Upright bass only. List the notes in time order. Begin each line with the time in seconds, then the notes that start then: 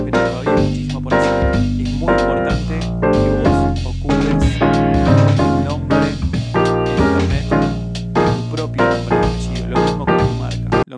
Already playing: A#1
0.56 G1
1.54 G1
2.38 muted upright bass stroke
2.50 A#1
3.14 G1
3.46 F1
4.41 A#1
5.06 G#1
5.38 F1
6.22 F2
6.33 A#1
6.98 F2
7.30 A#1
8.26 A#1
9.23 A#1
10.09 muted upright bass stroke
10.20 A#1